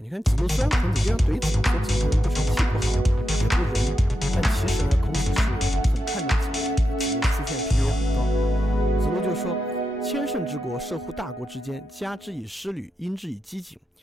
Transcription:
0.26 G#2 G#3 B3 F#4 B4, kick, closed hi-hat
0.38 G#1 C#3, closed hi-hat
0.49 G#1 D#3, open hi-hat
0.61 G#2, closed hi-hat
0.72 B3, kick, clap, closed hi-hat
0.83 G#2 G#4 D#5
0.96 G#1 G#2, open hi-hat
1.07 F#2, closed hi-hat
1.19 F#2, kick, closed hi-hat
1.31 G#2 F#5
1.42 G#1 D#3, open hi-hat
1.54 G#2, closed hi-hat
1.65 B3, kick, clap, closed hi-hat
1.78 G#2
1.89 G#1 G#2, open hi-hat
2.01 G#1, closed hi-hat
2.12 G#2, kick, closed hi-hat
2.24 G#1 C#3, closed hi-hat
2.35 G#1 D#3, open hi-hat
2.47 G#2, closed hi-hat
2.58 B3, kick, clap, closed hi-hat
2.71 G#2
2.82 G#1 G#2, open hi-hat
2.94 F#2, closed hi-hat
3.05 F#2, kick, closed hi-hat
3.17 G#2
3.28 G#1 D#3, open hi-hat
3.40 G#2, closed hi-hat
3.51 B3, kick, clap, closed hi-hat
3.64 G#2
3.75 G#1 G#2, open hi-hat
3.87 G#1, closed hi-hat
3.98 F#2 F#3 C#4 E4 A4, kick, closed hi-hat
4.10 F#1 B2, closed hi-hat
4.21 F#1 C#3 A4, open hi-hat
4.33 F#2, closed hi-hat
4.44 A3, kick, clap, closed hi-hat
4.57 F#2 E5
4.68 F#1 F#2, open hi-hat
4.80 E2, closed hi-hat
4.91 E2, kick, closed hi-hat
5.03 F#2
5.15 F#1 C#3, open hi-hat
5.26 F#2, closed hi-hat
5.37 A3, kick, clap, closed hi-hat
5.50 F#2
5.61 F#1 F#2, open hi-hat
5.73 F#1, closed hi-hat
5.84 kick, closed hi-hat
5.96 closed hi-hat
6.07 open hi-hat
6.19 closed hi-hat
6.30 kick, clap, closed hi-hat
6.43 closed hi-hat
6.54 open hi-hat
6.66 closed hi-hat
6.77 kick, closed hi-hat
7.00 open hi-hat
7.12 closed hi-hat
7.23 kick, clap, closed hi-hat
7.47 open hi-hat
7.59 open hi-hat
7.70 G#1 G#2 G#3 B3 F#4 B4, kick, crash
7.77 G#4
7.84 D#5
7.92 F#5

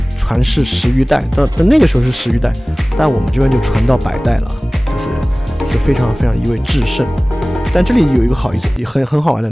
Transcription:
Already playing: F4 A#4 D#5 G5
0.00 F1
0.10 closed hi-hat, open hi-hat, tambourine
0.23 closed hi-hat, tambourine
0.35 A#1 D4, kick, closed hi-hat, tambourine
0.48 closed hi-hat, high conga
0.58 closed hi-hat, open hi-hat, tambourine, high conga
0.71 F2 G4, closed hi-hat, tambourine
0.83 kick, snare, clap, closed hi-hat
0.97 closed hi-hat
1.08 closed hi-hat, open hi-hat, tambourine
1.21 A#1 C5 F5, closed hi-hat, tambourine
1.32 kick, snare, closed hi-hat, tambourine
1.39 snare, closed hi-hat
1.45 snare, closed hi-hat
1.51 snare, closed hi-hat
1.57 G#1, kick, snare, closed hi-hat, open hi-hat, tambourine
1.69 closed hi-hat, tambourine
1.81 kick, clap, closed hi-hat
1.94 A#1, snare, closed hi-hat, high conga
2.06 snare, closed hi-hat, open hi-hat, tambourine
2.12 snare, closed hi-hat
2.18 snare, clap, closed hi-hat, tambourine
2.24 snare, closed hi-hat
2.30 G#1 F4, kick, closed hi-hat, tambourine
2.43 closed hi-hat, high conga
2.54 A#4, closed hi-hat, open hi-hat, tambourine
2.67 D#2, closed hi-hat, tambourine
2.78 kick, snare, clap, closed hi-hat, tambourine
2.92 G#2 C4 G4 G#4 A#4, finger snap, closed hi-hat
2.98 G5
3.03 D#5, closed hi-hat, open hi-hat, tambourine
3.16 G#1, tambourine
3.28 kick, closed hi-hat, tambourine
3.40 G#2 C4 G4 G#4 A#4, snare, closed hi-hat
3.52 G#1 G#2 C4 G4 G#4 A#4, finger snap, closed hi-hat, open hi-hat, tambourine
3.65 G#2 C4 G4 G#4 A#4, closed hi-hat, tambourine
3.76 kick, snare, clap, closed hi-hat, tambourine
3.89 D#1, closed hi-hat, high conga
4.01 closed hi-hat, open hi-hat, tambourine
4.13 D#3 C#4 D#4 G#4 A#4, closed hi-hat, tambourine
4.25 D#1, kick, closed hi-hat, tambourine
4.38 closed hi-hat, high conga
4.50 closed hi-hat, open hi-hat, tambourine
4.62 A#1, closed hi-hat, tambourine
4.73 kick, snare, clap, closed hi-hat, tambourine
4.87 D#3 C#4 D#4 G#4 C5 G#5, finger snap, closed hi-hat
4.98 closed hi-hat, open hi-hat, tambourine
5.10 D#1, tambourine
5.22 kick, closed hi-hat, tambourine
5.36 closed hi-hat
5.47 D#1, closed hi-hat, open hi-hat, tambourine
5.59 D#3 C#4 D#4 G#4 A#4, finger snap, snare, closed hi-hat, tambourine
5.70 C#4 D#4 G#4 C5, kick, snare, clap, closed hi-hat, tambourine
5.84 F1 C#4 D#4 G#4 A#4, closed hi-hat, high conga
5.96 F3 D#4 G4 G#4 A#4, closed hi-hat, open hi-hat, tambourine
6.09 closed hi-hat, tambourine
6.20 F1, kick, closed hi-hat, tambourine
6.33 closed hi-hat, high conga
6.44 G5, closed hi-hat, open hi-hat, tambourine
6.57 C2, closed hi-hat, tambourine
6.69 kick, snare, clap, closed hi-hat
6.82 F3 D#4 G4 G#4 A#4, finger snap, closed hi-hat
6.93 closed hi-hat, open hi-hat, tambourine
7.06 F1, tambourine
7.18 kick, closed hi-hat, tambourine
7.31 F3 D#4 G4 G#4 A#4, snare, closed hi-hat
7.42 F1 F3 D#4 G4 G#4 A#4, finger snap, closed hi-hat, open hi-hat, tambourine
7.55 F3 D#4 G4 G#4 A#4, closed hi-hat, tambourine
7.66 kick, snare, clap, closed hi-hat
7.79 F1, closed hi-hat, high conga
7.91 closed hi-hat, open hi-hat, tambourine
8.03 D#4 G4 G#4 A#4, closed hi-hat, tambourine
8.15 A#1 D4, kick, closed hi-hat, tambourine
8.28 closed hi-hat, high conga
8.39 closed hi-hat, open hi-hat, tambourine
8.53 F2, closed hi-hat, tambourine
8.64 kick, snare, clap, closed hi-hat, tambourine

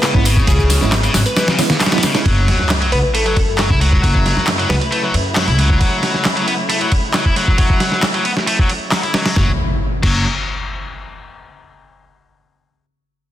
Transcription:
Already playing: C#3 G#3 B3 E4
0.03 C#3, snare, clap, ride, tambourine
0.14 G#1 G#3 B3 C#4 E4, kick
0.25 C#3, open hi-hat, ride, tambourine
0.37 kick, tambourine
0.47 C#2 C#3 G#4, kick, ride, tambourine
0.59 G#4, kick, tambourine
0.70 snare, open hi-hat, ride, tambourine
0.81 G#1 G#3 B3 C#4 E4, snare, tambourine
0.92 snare, clap, ride, tambourine
1.03 C#3, ride, tambourine
1.14 G#1 F#3, snare, open hi-hat, ride, tambourine
1.26 B4, ride, tambourine
1.37 E3 B4, snare, ride, tambourine
1.48 C#3, snare, ride, tambourine
1.59 G#3 B3 C#4 E4, snare, open hi-hat, ride, tambourine
1.70 snare, ride, tambourine
1.80 C#3, snare, clap, open hi-hat, ride, tambourine
1.86 snare, ride
1.92 G#3 B3 C#4 E4, snare, ride, tambourine
1.98 snare, ride
2.03 C#3, snare, open hi-hat, ride, tambourine
2.14 G#3 B3 C#4 E4, snare, ride, tambourine
2.25 F#1 C#3 F#3 A3 E4, kick, ride, sub drop
2.48 snare, ride
2.59 F#2, snare
2.69 snare, clap, ride
2.81 F#3, ride
2.92 C#2 B3 B4, ride
3.03 B4
3.14 A3 A4, ride
3.26 F#3 A4, ride
3.36 F#2 A4, kick, ride
3.58 F#3, snare, clap, ride
3.70 C#2 E4, kick
3.80 F#3, ride
3.92 kick
4.03 F#1 F#3, kick, ride
4.15 kick
4.26 snare, ride
4.36 F#2, snare
4.47 snare, clap, ride
4.58 F#3, ride
4.69 C#2 B3 B4, snare, ride
4.81 B4, ride
4.91 A3, ride
5.03 F#3
5.14 F#2, ride
5.36 F#3, snare, clap, open hi-hat
5.47 C#2 E4, ride
5.58 F#3, ride
5.70 kick
5.80 F#3, kick, ride
6.03 snare, ride
6.14 snare
6.25 snare, clap, ride
6.36 F#3, ride
6.47 B3, ride
6.69 A3, ride
6.81 F#3, ride
6.92 kick, ride
7.14 F#3, snare, clap, ride
7.25 E4, kick
7.36 F#3, ride
7.48 kick
7.58 F#3, kick, ride
7.70 kick
7.80 snare, ride
7.92 snare
8.03 snare, clap, ride
8.14 F#3, ride
8.25 B3, ride
8.37 snare
8.47 A3, ride
8.59 F#3, kick
8.69 ride
8.92 F#3, snare, clap, open hi-hat
9.03 E4, ride
9.14 F#3, snare, ride
9.26 snare, open hi-hat
9.36 F#1 C#3 F#3 A3 E4, kick, snare, impact
10.03 F#1 F#3, kick, crash

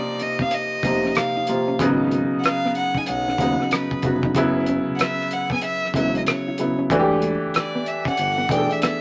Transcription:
Already playing: C3 F3 A#3 D#4 D5
0.20 D#5, muted hollow-body jazz guitar stroke, closed hi-hat
0.39 C4 F5, kick
0.51 D#5, muted hollow-body jazz guitar stroke, closed hi-hat
0.83 F1 C3 F3 A#3 B3 D#4, kick, closed hi-hat
1.05 C#4, cross-stick
1.15 F5, cross-stick, closed hi-hat
1.37 D#4
1.47 C3 F3 A#3 F4, muted hollow-body jazz guitar stroke, closed hi-hat
1.68 C#4
1.79 G#1 C#3 F#3 B3 D#4, kick, closed hi-hat
2.11 A3, closed hi-hat
2.33 B1
2.39 F#5
2.44 F5, cross-stick, closed hi-hat
2.65 B3, cross-stick
2.75 F#5, muted hollow-body jazz guitar stroke, closed hi-hat
2.94 D#4 G#5, kick
3.06 B1 F#5, closed hi-hat
3.28 C#4, cross-stick
3.38 D#2 C#3 F#3 B3 D#4, muted hollow-body jazz guitar stroke, kick, closed hi-hat
3.60 B3, cross-stick
3.71 C#4 B4, cross-stick, closed hi-hat
3.91 kick
4.02 F1 C#3 F#3 B3 F#4, muted hollow-body jazz guitar stroke, kick, closed hi-hat
4.23 D#4, kick
4.35 F#1 C#3 F#3 B3 E4, kick, closed hi-hat
4.66 C#4, closed hi-hat
4.89 E1
4.95 F#5, closed hi-hat
5.00 C#4 E5, cross-stick
5.21 cross-stick
5.31 F#5, muted hollow-body jazz guitar stroke, closed hi-hat
5.50 B3 G#5, kick
5.62 E5, muted hollow-body jazz guitar stroke, closed hi-hat
5.85 cross-stick
5.94 E1 C#3 F#3 A3 B3 E4, kick, closed hi-hat
5.98 E5
6.15 C#4 D#5, closed hi-hat
6.26 C#5, cross-stick, closed hi-hat
6.48 E4
6.58 C#3 F#3 B3 E4, muted hollow-body jazz guitar stroke, closed hi-hat
6.79 C#4
6.90 E1 E3 A3 D4 F#4, kick, closed hi-hat
6.99 G4
7.22 A3, closed hi-hat
7.45 G1
7.54 D5, cross-stick, closed hi-hat
7.75 B3
7.86 E5, muted hollow-body jazz guitar stroke, closed hi-hat
8.05 C#4 F#5, kick, closed hi-hat
8.17 G1, closed hi-hat
8.38 B3
8.49 B1 E3 A3 D4 G#4 G5, kick, closed hi-hat
8.58 A4
8.70 D4 E5, closed hi-hat
8.82 B3 E5, cross-stick, closed hi-hat

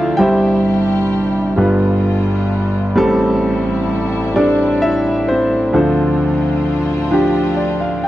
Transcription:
Already playing: D2 D3 F3 D4 E4 F4 A4 D5 E5 F5
0.17 G1 G2 C3 G3 E4 G4 C5 G5
0.21 E5
1.56 G1 G2 B2 G3 D4 F4 B4
2.94 A1 A2 G3 C4 E4 A4
4.34 G3 C4 D4 A4 D5
4.82 E4 E5
5.28 C4 C5
5.73 D2 D3 F3 D4 F4 A4 C5
5.79 C4 F4 A4
7.11 F3 D4 G4
7.57 D5
7.80 F5
8.04 G5

